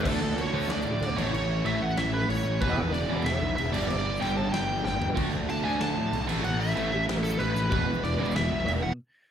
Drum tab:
CC |x-x-x-xx|x-x-x-x-|x-x-x-xx|x-x-x---|
SD |----o---|----o---|----o---|----o-o-|
FT |--------|--------|--------|-------o|
BD |o-------|--------|o-------|--------|

CC |x-x-x-xx|x-x-x-x-|x-x-x-x-|
SD |----o---|----o---|----o---|
FT |--------|--------|--------|
BD |o-------|--------|o-------|